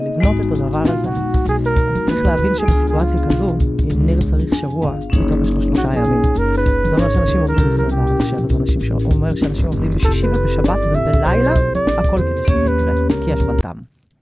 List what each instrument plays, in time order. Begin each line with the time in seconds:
Already playing: vibraphone A#3 B3 D#4 G#4 D#5
0.20 upright bass G#1, vibraphone G#3 B3 D#4, kick, closed hi-hat
0.24 vibraphone F#4, maracas
0.43 closed hi-hat, maracas
0.55 closed hi-hat, high conga, maracas
0.73 closed hi-hat, maracas
0.84 upright bass A#1, flugelhorn F4, snare, maracas
1.03 flugelhorn F#4, closed hi-hat, high conga, maracas
1.15 closed hi-hat, low conga, maracas
1.34 kick, closed hi-hat, maracas
1.45 upright bass B1, flugelhorn G#4, closed hi-hat, maracas
1.65 flugelhorn A#4, closed hi-hat, maracas
1.76 kick, closed hi-hat, maracas
1.95 muted upright bass stroke, closed hi-hat, high conga, maracas
2.07 upright bass D#2, flugelhorn B4, snare, maracas
2.25 kick, closed hi-hat, maracas
2.37 upright bass D2, closed hi-hat, low conga, maracas
2.56 flugelhorn G#4, closed hi-hat, maracas
2.66 upright bass C#2, vibraphone B3 D4 F4, kick, closed hi-hat, maracas
2.71 vibraphone G#4
2.87 flugelhorn G#4, closed hi-hat, maracas
2.99 flugelhorn F4, closed hi-hat, high conga, maracas
3.17 closed hi-hat, maracas
3.29 upright bass B1, snare, maracas
3.48 closed hi-hat, high conga, maracas
3.60 kick, closed hi-hat, low conga, maracas
3.78 kick, closed hi-hat, maracas
3.89 upright bass C#2, closed hi-hat, maracas
4.09 closed hi-hat, maracas
4.21 kick, closed hi-hat, maracas
4.40 closed hi-hat, high conga, maracas
4.52 upright bass F2, vibraphone G#5, snare, maracas
4.70 closed hi-hat, maracas
4.82 upright bass G1, vibraphone F5, closed hi-hat, low conga, maracas
5.01 closed hi-hat, maracas
5.10 upright bass F#1, vibraphone C#4 D#4, kick, closed hi-hat, maracas
5.14 vibraphone G#4 C#5
5.32 closed hi-hat, maracas
5.44 closed hi-hat, high conga, maracas
5.62 closed hi-hat, maracas
5.74 upright bass A#1, flugelhorn F#4, snare, maracas
5.93 flugelhorn G#4, closed hi-hat, high conga, maracas
6.04 closed hi-hat, low conga, maracas
6.23 kick, closed hi-hat, maracas
6.34 upright bass F#1, flugelhorn A#4, closed hi-hat, maracas
6.54 flugelhorn B4, closed hi-hat, maracas
6.66 kick, closed hi-hat, maracas
6.84 closed hi-hat, high conga, maracas
6.96 upright bass G#1, vibraphone C#4 D#4 G#4 A#4, flugelhorn C#5, snare, maracas
7.15 kick, closed hi-hat, maracas
7.27 upright bass C#2, closed hi-hat, low conga, maracas
7.46 flugelhorn A#4, closed hi-hat, maracas
7.55 upright bass C2, vibraphone C#4 E4, kick, closed hi-hat
7.59 vibraphone G4 A4, maracas
7.67 vibraphone A#4
7.77 flugelhorn A#4, closed hi-hat, high conga, maracas
7.89 flugelhorn G4, closed hi-hat, high conga, maracas
8.07 closed hi-hat, maracas
8.19 upright bass A#1, snare, maracas
8.38 closed hi-hat, high conga, maracas
8.49 kick, closed hi-hat, low conga, maracas
8.68 kick, closed hi-hat, maracas
8.79 upright bass A1, closed hi-hat, maracas
8.99 snare, closed hi-hat, maracas
9.11 kick, closed hi-hat, maracas
9.29 muted upright bass stroke, closed hi-hat, high conga, maracas
9.41 upright bass G1, snare, maracas
9.59 kick, closed hi-hat, maracas
9.72 upright bass F#1, closed hi-hat, low conga, maracas
9.91 closed hi-hat, maracas
10.00 upright bass F1, vibraphone C4 E4 G4, kick, closed hi-hat
10.04 flugelhorn A4, vibraphone A4, maracas
10.22 flugelhorn B4, closed hi-hat, maracas
10.34 closed hi-hat, high conga, maracas
10.51 closed hi-hat, maracas
10.64 upright bass G1, flugelhorn D5, snare, maracas
10.82 closed hi-hat, high conga, maracas
10.94 upright bass A1, flugelhorn E5, closed hi-hat, low conga, maracas
11.13 kick, closed hi-hat, maracas
11.25 upright bass B1, flugelhorn C5, closed hi-hat, maracas
11.44 closed hi-hat, maracas
11.56 kick, closed hi-hat, maracas
11.74 flugelhorn D5, muted upright bass stroke, closed hi-hat, high conga, maracas
11.86 upright bass A1, snare, maracas
12.04 kick, closed hi-hat, maracas
12.17 upright bass E2, flugelhorn C5, closed hi-hat, low conga, maracas
12.37 closed hi-hat, maracas
12.45 upright bass D#2, vibraphone B3 C#4, flugelhorn C#5, kick, closed hi-hat
12.49 vibraphone G4 C#5, maracas
12.66 flugelhorn B4, closed hi-hat, maracas
12.79 closed hi-hat, high conga, maracas
12.97 closed hi-hat, maracas
13.09 upright bass C#2, flugelhorn A#4, snare, maracas
13.28 closed hi-hat, high conga, maracas
13.39 kick, closed hi-hat, low conga, maracas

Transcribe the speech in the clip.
לבנות את הדבר הזה. אז צריך להבין שבסיטואציה כזו, אם ניר צריך שבוע, פתאום יש לו שלושה ימים. זה אומר שאנשים עובדים 24/7, זה אנשים ש... אומר שאנשים עובדים בשישי ובשבת ובלילה, הכל כדי שזה יקרה, כי יש בלטם.